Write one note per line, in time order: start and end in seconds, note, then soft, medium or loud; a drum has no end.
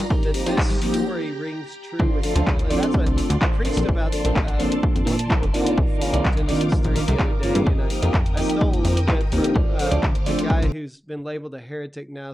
0.00 1.96 A#5 medium
0.10 0.18 F2 medium
0.10 0.29 D#4 loud
0.10 1.98 G4 medium
0.10 0.29 G4 medium
0.10 0.29 A#4 loud
0.10 kick loud
0.23 closed hi-hat soft
0.23 tambourine soft
0.34 0.44 F3 medium
0.34 0.45 A#3 medium
0.34 0.45 C4 medium
0.34 0.45 D#4 medium
0.34 0.45 G4 loud
0.34 open hi-hat loud
0.46 0.54 F2 medium
0.46 0.60 F3 medium
0.46 0.60 A#3 medium
0.46 0.60 C4 medium
0.46 0.60 D#4 medium
0.46 0.76 D#4 medium
0.46 0.76 G4 medium
0.46 0.60 G4 medium
0.46 0.76 C5 loud
0.46 closed hi-hat medium
0.46 tambourine medium
0.58 0.87 F2 medium
0.58 kick loud
0.58 clap loud
0.58 tambourine medium
0.70 closed hi-hat soft
0.70 tambourine soft
0.70 high conga medium
0.81 1.02 F3 medium
0.81 1.02 A#3 medium
0.81 1.03 C4 medium
0.81 1.03 D#4 medium
0.81 1.03 G4 loud
0.81 open hi-hat loud
0.94 closed hi-hat medium
0.94 tambourine medium
1.99 2.08 D2 medium
1.99 2.18 D4 loud
1.99 3.63 F4 medium
1.99 2.18 F4 loud
1.99 2.18 A4 medium
1.99 2.18 C5 loud
1.99 5.50 D5 medium
1.99 5.50 C6 medium
1.99 kick loud
2.23 2.34 F3 medium
2.23 2.34 A3 medium
2.23 2.34 C4 medium
2.23 2.34 D4 medium
2.23 2.34 A4 loud
2.23 open hi-hat loud
2.35 2.43 D2 medium
2.35 2.49 F3 medium
2.35 2.49 A3 medium
2.35 2.49 C4 medium
2.35 2.49 D4 medium
2.35 2.47 D4 medium
2.35 2.47 F4 medium
2.35 2.47 A4 medium
2.35 2.49 A4 medium
2.35 2.47 C5 medium
2.35 closed hi-hat medium
2.47 2.76 D2 medium
2.47 kick loud
2.47 clap loud
2.59 muted clean electric guitar stroke soft
2.59 closed hi-hat medium
2.70 2.91 F3 medium
2.70 2.92 A3 medium
2.70 2.92 C4 medium
2.70 2.92 D4 medium
2.70 2.83 D4 medium
2.70 2.83 F4 medium
2.70 2.83 A4 medium
2.70 2.92 A4 loud
2.70 2.83 D5 loud
2.70 open hi-hat medium
2.83 closed hi-hat medium
2.94 3.04 C2 soft
2.94 3.05 F3 loud
2.94 3.05 A3 medium
2.94 3.05 C4 medium
2.94 3.05 D4 medium
2.94 3.05 A4 loud
2.94 muted clean electric guitar stroke soft
2.94 kick loud
3.06 3.21 C2 loud
3.06 3.27 F3 medium
3.06 3.27 A3 medium
3.06 3.27 C4 medium
3.06 3.27 D4 medium
3.06 3.27 A4 medium
3.06 closed hi-hat medium
3.17 muted clean electric guitar stroke loud
3.17 open hi-hat loud
3.29 3.37 D2 loud
3.29 muted clean electric guitar stroke soft
3.29 closed hi-hat medium
3.41 3.54 D4 medium
3.41 3.54 F4 medium
3.41 3.54 A4 medium
3.41 3.54 C5 loud
3.41 kick loud
3.41 clap loud
3.64 3.75 A#1 soft
3.64 3.87 F3 loud
3.64 3.87 A#3 medium
3.64 3.87 C4 medium
3.64 3.87 D4 medium
3.64 4.12 D4 medium
3.64 3.87 A4 loud
3.64 4.12 A4 medium
3.64 4.12 A#4 medium
3.64 4.12 C5 loud
3.64 5.53 A5 medium
3.64 open hi-hat medium
3.77 3.84 A#1 loud
3.77 closed hi-hat medium
3.89 3.97 A#1 loud
3.89 kick loud
4.12 4.22 F3 medium
4.12 4.22 A#3 medium
4.12 4.23 C4 medium
4.12 4.23 D4 medium
4.12 4.23 A4 medium
4.12 open hi-hat loud
4.24 4.32 A#1 medium
4.24 4.38 F3 medium
4.24 4.38 A#3 medium
4.24 4.38 C4 medium
4.24 4.38 D4 medium
4.24 4.36 D4 medium
4.24 4.38 A4 loud
4.24 4.36 A4 medium
4.24 4.36 A#4 medium
4.24 4.36 C5 medium
4.24 closed hi-hat medium
4.36 kick loud
4.36 clap loud
4.48 muted clean electric guitar stroke soft
4.48 closed hi-hat medium
4.59 4.80 F3 loud
4.59 4.80 A#3 medium
4.59 4.80 C4 medium
4.59 4.81 D4 medium
4.59 4.72 D4 medium
4.59 4.81 A4 loud
4.59 4.72 A4 medium
4.59 4.72 A#4 medium
4.59 4.72 C5 loud
4.59 open hi-hat loud
4.72 closed hi-hat medium
4.83 4.93 F3 loud
4.83 4.93 A#3 medium
4.83 4.94 C4 medium
4.83 4.94 D4 medium
4.83 4.94 A4 loud
4.83 kick loud
4.95 5.03 F2 medium
4.95 5.16 F3 medium
4.95 5.16 A#3 medium
4.95 5.16 C4 medium
4.95 5.16 D4 medium
4.95 5.16 A4 medium
4.95 closed hi-hat medium
5.06 5.36 A#2 medium
5.06 muted clean electric guitar stroke loud
5.06 open hi-hat loud
5.19 muted clean electric guitar stroke soft
5.19 closed hi-hat medium
5.30 5.43 D4 medium
5.30 5.43 A4 medium
5.30 5.43 A#4 medium
5.30 5.43 C5 medium
5.30 kick loud
5.30 clap loud
5.42 5.50 F1 loud
5.42 closed hi-hat soft
5.53 5.76 D#3 loud
5.53 5.76 A#3 medium
5.53 5.76 C4 medium
5.53 5.76 D4 medium
5.53 7.65 D#4 medium
5.53 6.01 D#4 medium
5.53 5.76 F4 loud
5.53 6.01 F4 medium
5.53 9.52 A#4 medium
5.53 6.01 A#4 medium
5.53 6.01 D5 loud
5.53 7.65 F5 medium
5.53 7.65 D6 medium
5.53 open hi-hat loud
5.66 closed hi-hat medium
5.78 5.86 C2 loud
5.78 kick loud
6.01 6.12 D#3 medium
6.01 6.12 A#3 medium
6.01 6.12 C4 medium
6.01 6.12 D4 medium
6.01 6.12 F4 loud
6.01 open hi-hat loud
6.13 6.21 C2 medium
6.13 6.27 D#3 medium
6.13 6.27 A#3 medium
6.13 6.27 C4 medium
6.13 6.27 D4 medium
6.13 6.25 D#4 medium
6.13 6.27 F4 loud
6.13 6.25 F4 medium
6.13 6.25 A#4 medium
6.13 6.25 D5 loud
6.13 closed hi-hat medium
6.25 6.54 C2 medium
6.25 kick loud
6.25 clap loud
6.37 muted clean electric guitar stroke soft
6.37 closed hi-hat soft
6.48 6.69 D#3 loud
6.48 6.69 A#3 medium
6.48 6.70 C4 medium
6.48 6.70 D4 medium
6.48 6.61 D#4 medium
6.48 6.61 F4 medium
6.48 6.70 F4 loud
6.48 6.61 A#4 medium
6.48 6.61 D5 medium
6.48 open hi-hat loud
6.61 closed hi-hat medium
6.72 6.82 A#1 soft
6.72 6.82 D#3 loud
6.72 6.83 A#3 medium
6.72 6.83 C4 medium
6.72 6.83 D4 medium
6.72 6.83 F4 loud
6.72 muted clean electric guitar stroke soft
6.72 kick loud
6.84 7.00 A#1 loud
6.84 7.05 D#3 medium
6.84 7.05 A#3 medium
6.84 7.05 C4 medium
6.84 7.05 D4 medium
6.84 7.05 F4 loud
6.84 closed hi-hat medium
6.95 muted clean electric guitar stroke loud
6.95 open hi-hat loud
7.07 7.16 C2 loud
7.07 muted clean electric guitar stroke soft
7.07 closed hi-hat medium
7.19 7.31 D#4 medium
7.19 7.32 F4 medium
7.19 7.32 A#4 medium
7.19 7.32 D5 loud
7.19 kick loud
7.19 clap loud
7.42 7.53 G2 soft
7.42 7.65 D#3 loud
7.42 7.65 A#3 medium
7.42 7.65 C4 medium
7.42 7.65 D4 medium
7.42 7.65 F4 loud
7.42 muted clean electric guitar stroke soft
7.42 open hi-hat medium
7.55 7.63 G2 loud
7.55 closed hi-hat medium
7.66 7.75 F2 loud
7.66 7.84 F4 loud
7.66 7.84 G4 loud
7.66 7.85 A#4 medium
7.66 7.85 D#5 loud
7.66 9.54 G5 medium
7.66 9.54 D#6 medium
7.66 kick loud
7.90 8.00 F3 medium
7.90 8.01 A#3 medium
7.90 8.01 C4 medium
7.90 8.01 D#4 medium
7.90 8.01 G4 loud
7.90 open hi-hat loud
8.02 8.10 F2 medium
8.02 8.15 F3 medium
8.02 8.16 A#3 medium
8.02 8.16 C4 medium
8.02 8.16 D#4 medium
8.02 8.14 F4 medium
8.02 8.14 G4 medium
8.02 8.16 G4 medium
8.02 8.14 A#4 medium
8.02 8.14 D#5 loud
8.02 closed hi-hat medium
8.14 8.43 F2 medium
8.14 kick loud
8.14 clap loud
8.26 muted clean electric guitar stroke soft
8.26 closed hi-hat soft
8.37 8.58 F3 loud
8.37 8.58 A#3 medium
8.37 8.58 C4 medium
8.37 8.59 D#4 medium
8.37 8.50 F4 medium
8.37 8.50 G4 medium
8.37 8.59 G4 loud
8.37 8.50 A#4 medium
8.37 8.50 D#5 loud
8.37 open hi-hat loud
8.50 closed hi-hat medium
8.61 8.71 F3 loud
8.61 8.71 A#3 medium
8.61 kick loud
8.73 8.83 F2 soft
8.73 8.94 F3 medium
8.73 8.94 A#3 medium
8.73 8.94 C4 medium
8.73 8.94 D#4 medium
8.73 8.94 G4 loud
8.73 closed hi-hat medium
8.84 9.14 F2 medium
8.84 muted clean electric guitar stroke loud
8.84 open hi-hat loud
8.96 muted clean electric guitar stroke soft
8.96 closed hi-hat medium
9.07 9.20 F4 medium
9.07 9.20 G4 medium
9.07 9.21 A#4 medium
9.07 9.21 D#5 medium
9.07 kick loud
9.07 clap loud
9.21 closed hi-hat soft
9.31 9.40 D#2 medium
9.31 9.54 F3 loud
9.31 9.54 A#3 medium
9.31 9.54 C4 medium
9.31 9.54 D#4 medium
9.31 9.54 G4 loud
9.31 muted clean electric guitar stroke soft
9.31 open hi-hat medium
9.44 closed hi-hat medium
9.55 9.64 D2 loud
9.55 9.73 F4 loud
9.55 9.73 A4 loud
9.55 10.72 C5 medium
9.55 9.73 C5 loud
9.55 9.74 D5 loud
9.55 10.72 F5 medium
9.55 10.72 D6 medium
9.55 kick loud
9.79 9.90 F3 medium
9.79 9.90 A3 medium
9.79 9.90 C4 medium
9.79 9.90 D4 medium
9.79 9.90 A4 loud
9.79 open hi-hat loud
9.91 9.99 D2 medium
9.91 10.05 F3 medium
9.91 10.05 A3 medium
9.91 10.05 C4 medium
9.91 10.05 D4 medium
9.91 10.03 F4 medium
9.91 10.05 A4 loud
9.91 10.03 A4 medium
9.91 10.03 C5 medium
9.91 10.03 D5 loud
9.91 closed hi-hat medium
10.03 10.32 D2 medium
10.03 kick loud
10.03 clap loud
10.15 muted clean electric guitar stroke soft
10.15 closed hi-hat soft
10.26 10.47 F3 loud
10.26 10.47 A3 medium
10.26 10.47 C4 medium
10.26 10.47 D4 medium
10.26 10.39 F4 medium
10.26 10.48 A4 loud
10.26 10.39 A4 medium
10.26 10.39 C5 medium
10.26 10.39 D5 medium
10.26 open hi-hat medium
10.39 closed hi-hat medium
10.50 10.60 C2 soft
10.50 10.61 A4 loud
10.50 kick loud
10.62 10.72 C2 loud
10.62 10.72 F3 medium
10.62 10.72 A3 medium
10.62 10.72 C4 medium
10.62 10.72 D4 medium
10.62 10.72 A4 medium
10.62 closed hi-hat medium